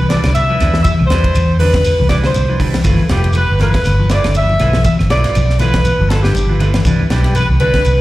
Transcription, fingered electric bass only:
Already playing: C2
0.25 C2
0.61 E2
1.01 C2
1.11 E2
1.36 E2
2.01 C2
2.36 C2
2.85 G1
3.11 F1
3.50 G1
3.86 G1
4.25 G1
4.61 B1
4.99 G1
5.12 B1
5.36 B1
5.99 G1
6.36 G1
6.85 C2
7.11 B1
7.49 C2
7.85 C2

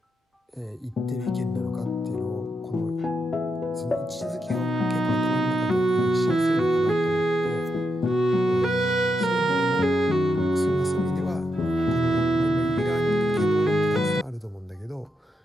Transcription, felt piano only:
0.96 B2
1.27 F#3
1.56 B3
1.86 D#4
2.14 F#4
2.73 E3
3.04 B3 G#5
3.33 G#4 E5
3.62 B4
3.91 C#5 E5
4.21 D#5
4.50 B2
4.80 F#3
5.09 B2
5.69 F#3
5.98 B2
6.28 E3
6.57 B3
6.86 E3
7.45 B3
7.74 E3
8.03 B2
8.33 F#3
8.62 B3
9.20 F#3
9.49 C#4
9.79 F#2
10.08 D#3
10.37 F#2
10.67 C#3
10.97 F#3
11.58 E2
11.87 B2
12.17 E3
12.77 B2
13.07 G#3
13.36 G#2
13.66 D#3
13.96 F#3

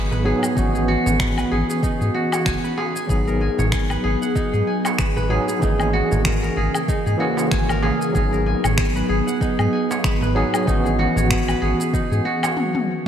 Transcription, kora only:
Already playing: D#4 G#4 B4 C#5 F#5 G#5
0.12 B4
0.25 G#4
0.43 G#4
0.57 D#4
0.75 G#4
0.88 F#4
1.06 C#5
1.20 B4
1.38 B4
1.52 G#4
1.70 G#4
1.83 D#4
2.01 G#4
2.14 F#4
2.33 C#5
2.46 G#5
2.64 B4
2.77 G#4
2.96 G#5
3.10 G#4
3.27 A#4
3.41 G#5
3.59 C#5
3.73 G#5
3.90 B4
4.04 G#4
4.22 F#5
4.36 D#4
4.53 G#4
4.67 G#5
4.85 C#5
4.99 B4
5.17 B4
5.30 G#4
5.48 G#4
5.62 D#4
5.80 G#4
5.93 F#4
6.11 C#5
6.25 A#4
6.43 A#4
6.57 G#4
6.75 G#4
6.89 D#4
7.06 G#4
7.20 F#4
7.38 C#5
7.52 G#5
7.70 A#4
7.83 G#4
8.01 G#5
8.15 G#4
8.33 A#4
8.46 G#5
8.64 C#5
8.78 G#5
8.96 B4
9.09 G#4
9.27 F#5
9.41 D#4
9.59 G#4
9.73 G#5
9.91 C#5
10.04 B4
10.22 B4
10.36 G#4
10.54 G#4
10.67 D#4
10.85 G#4
10.99 F#4
11.17 C#5
11.31 B4
11.48 B4
11.62 G#4
11.80 G#4
11.94 D#4
12.11 G#4
12.25 F#4
12.43 C#5

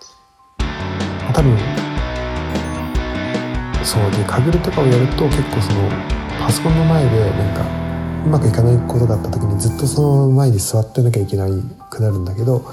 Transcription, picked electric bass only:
0.59 D2
0.80 F#2
1.21 F#2
1.38 D2
1.58 A1
1.68 D3
1.97 B1
2.36 D#2
2.76 D#2
2.95 B1
3.15 F#2
3.26 B2
3.74 D2
3.93 F#2
4.33 F#2
4.52 D2
4.71 A1
4.81 D3
5.31 D2
5.52 F#2
5.90 F#2
6.10 D2
6.30 A1
6.39 D3
6.70 E1

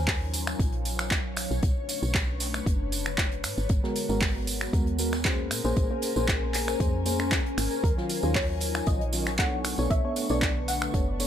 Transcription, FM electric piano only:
3.83 G#3 B3 F#4 A#4
4.09 G#3 B3 F#4 A#4
4.73 G#3 B3 F#4 A#4
4.99 G#3 B3 F#4 A#4
5.25 A#3 C#4 G#4 C5
5.64 A#3 C#4 G#4 C5
5.90 A#3 C#4 G#4 C5
6.16 A#3 C#4 G#4 C5
6.80 A#3 C#4 G#4 C5
7.06 A#3 C#4 G#4 C5
7.19 A#3 C#4 G#4 C5
7.97 D#3 F#3 C#4 F4
8.23 D#3 F#3 C#4 F4
8.87 D#3 F#3 C#4 F4
9.13 D#3 F#3 C#4 F4
9.38 B3 D4 A4 C#5
9.78 B3 D4 A4 C#5
10.04 B3 D4 A4 C#5
10.30 B3 D4 A4 C#5
10.94 B3 D4 A4 C#5
11.19 B3 D4 A4 C#5

